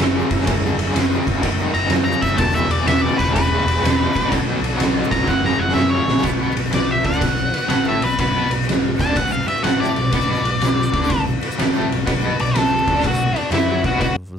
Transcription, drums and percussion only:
0.00 snare loud
0.31 kick medium
0.31 ride medium
0.47 kick loud
0.47 ride loud
0.79 ride medium
0.89 snare soft
0.96 snare loud
0.96 ride loud
1.27 kick medium
1.27 ride medium
1.43 kick medium
1.43 ride medium
1.74 ride medium
1.84 snare soft
1.90 snare loud
1.90 ride medium
2.22 kick medium
2.22 ride medium
2.38 kick loud
2.38 ride loud
2.71 ride medium
2.80 snare soft
2.88 snare loud
2.88 ride loud
3.19 kick medium
3.19 ride medium
3.36 kick medium
3.36 ride loud
3.68 ride medium
3.78 snare soft
3.85 snare loud
3.85 ride loud
4.16 kick medium
4.16 ride medium
4.32 kick loud
4.32 ride loud
4.64 ride medium
4.73 snare soft
4.80 snare loud
4.80 ride loud
5.12 kick medium
5.12 ride medium
5.28 kick medium
5.28 snare medium
5.44 snare medium
5.69 snare medium
5.76 snare medium
6.08 snare loud
6.18 snare medium
6.23 kick loud
6.23 ride medium
6.57 ride medium
6.66 snare soft
6.73 snare loud
6.73 ride medium
7.05 kick loud
7.05 ride medium
7.21 kick medium
7.21 ride loud
7.54 ride medium
7.63 snare soft
7.70 snare loud
7.70 ride loud
8.02 ride medium
8.19 kick loud
8.19 ride medium
8.51 ride medium
8.69 snare loud
8.69 ride medium
8.99 kick loud
8.99 ride medium
9.16 kick medium
9.16 ride medium
9.48 ride medium
9.64 snare loud
9.64 ride medium
9.96 ride medium
10.12 kick loud
10.12 ride medium
10.45 ride medium
10.61 snare loud
10.61 ride medium
10.94 kick loud
10.94 ride medium
11.10 kick medium
11.10 ride loud
11.43 ride medium
11.52 snare soft
11.59 snare loud
11.59 ride loud
11.92 ride medium
12.07 kick loud
12.07 ride loud
12.39 ride medium
12.55 snare loud
12.55 ride loud
12.88 kick medium
12.88 ride medium
13.04 kick medium
13.04 ride medium
13.36 ride medium
13.52 snare loud
13.52 ride medium
13.84 kick loud
13.84 ride medium
14.01 kick loud
14.01 ride medium

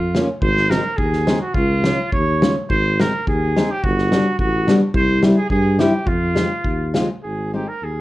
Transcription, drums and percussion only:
0.15 snare medium
0.42 kick medium
0.57 snare soft
0.71 snare medium
0.98 kick medium
1.13 snare soft
1.27 snare medium
1.55 kick medium
1.84 snare medium
2.12 kick medium
2.42 snare medium
2.70 kick medium
3.00 snare medium
3.27 kick medium
3.56 snare medium
3.84 kick medium
3.98 snare soft
4.12 snare medium
4.39 kick medium
4.68 snare medium
4.94 kick medium
5.23 snare medium
5.50 kick medium
5.79 snare medium
6.07 kick medium
6.36 snare medium
6.64 kick medium
6.94 snare medium

